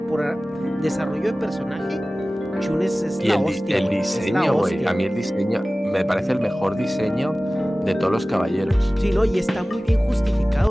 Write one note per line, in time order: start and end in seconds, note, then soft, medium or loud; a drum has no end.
0.00 2.52 C3 medium
0.00 2.52 D#3 medium
0.00 0.50 G3 medium
0.00 0.53 A#3 medium
0.00 2.52 A#3 medium
0.00 0.51 C4 medium
0.00 0.52 D4 medium
0.00 0.52 D#4 medium
0.00 0.98 A#4 medium
0.00 2.52 D5 medium
0.61 0.83 G3 medium
0.61 0.84 C4 medium
0.61 0.85 D4 medium
0.66 0.86 D#4 medium
0.66 0.86 A#4 medium
0.85 1.35 G3 medium
0.85 1.36 C4 medium
0.85 1.37 D4 medium
0.90 1.37 D#4 medium
0.90 1.38 C5 medium
1.42 1.78 A#4 medium
1.42 1.78 G5 medium
1.79 2.58 G4 medium
1.79 2.01 A4 medium
1.79 2.01 F5 medium
2.03 2.17 G4 medium
2.03 2.17 D#5 medium
2.19 2.41 F4 medium
2.19 2.40 D5 medium
2.41 2.78 D#4 medium
2.41 2.77 C5 medium
2.53 3.77 G3 loud
2.53 5.22 G3 medium
2.53 3.78 A#3 loud
2.53 3.79 D4 loud
2.53 5.22 F4 medium
2.53 5.22 A#4 medium
2.53 3.20 A#4 medium
2.53 5.22 A5 medium
2.58 3.80 F4 loud
2.58 3.81 A#4 loud
3.19 3.73 C5 medium
3.73 4.08 D5 medium
3.93 4.43 G3 medium
3.93 4.44 A#3 medium
3.93 4.45 D4 medium
3.98 4.45 F4 medium
3.98 4.46 C5 medium
4.12 4.90 A#4 loud
4.46 5.22 G3 medium
4.46 5.25 A#3 medium
4.46 5.25 D4 medium
4.50 5.26 F4 medium
4.50 5.27 G4 medium
4.88 5.66 C5 loud
5.23 8.68 C3 medium
5.23 8.68 D#3 medium
5.23 6.66 G3 medium
5.23 8.68 A#3 medium
5.23 6.67 C4 medium
5.23 8.67 C4 medium
5.23 6.68 D4 medium
5.27 6.68 D#4 medium
5.27 6.69 A#4 medium
5.65 6.43 D5 loud
6.41 6.78 D#5 loud
6.76 6.98 G3 medium
6.76 6.99 C4 medium
6.76 7.00 D4 medium
6.76 7.98 D#5 loud
6.80 7.00 D#4 medium
6.80 7.01 A#4 loud
7.02 7.51 G3 medium
7.02 7.53 A#3 medium
7.02 7.52 C4 medium
7.07 7.53 D#4 medium
7.07 7.54 A#4 medium
7.54 8.26 G3 medium
7.54 8.27 A#3 medium
7.54 8.27 C4 medium
7.58 8.28 D#4 medium
7.58 8.29 A4 loud
7.95 8.73 G4 medium
8.31 8.67 G3 medium
8.31 8.68 C4 medium
8.31 8.69 D4 medium
8.35 8.69 D#4 medium
8.35 8.70 G4 medium
8.69 9.29 G1 loud
8.69 9.93 G3 loud
8.69 10.67 G3 medium
8.69 9.94 A#3 loud
8.69 9.94 D4 medium
8.69 10.67 F4 medium
8.69 9.35 A#4 loud
8.69 10.67 A#4 medium
8.69 10.67 A5 medium
8.69 kick loud
8.69 closed hi-hat medium
8.69 shaker medium
8.73 9.95 F4 loud
8.73 9.96 A#4 loud
8.96 closed hi-hat soft
9.10 closed hi-hat medium
9.10 shaker soft
9.34 9.88 C5 medium
9.34 closed hi-hat soft
9.49 snare loud
9.49 closed hi-hat medium
9.49 shaker medium
9.71 closed hi-hat soft
9.71 high woodblock medium
9.87 10.67 A1 medium
9.87 10.67 D5 loud
9.87 kick medium
9.87 closed hi-hat medium
9.87 shaker soft
10.08 10.58 G3 medium
10.08 10.59 A#3 medium
10.08 10.59 D4 medium
10.12 10.60 F4 medium
10.12 10.61 A#4 medium
10.12 closed hi-hat soft
10.26 closed hi-hat medium
10.26 shaker medium
10.52 closed hi-hat soft
10.60 10.67 G3 medium
10.60 10.67 A#3 medium
10.60 10.67 D4 medium
10.60 kick medium
10.60 closed hi-hat medium
10.60 shaker soft